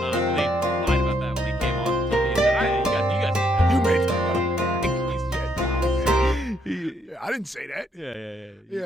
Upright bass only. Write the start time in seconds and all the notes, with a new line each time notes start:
Already playing: F2
0.87 C2
1.62 C2
2.85 G2
3.59 F2
4.82 C2
5.57 C2
6.06 C2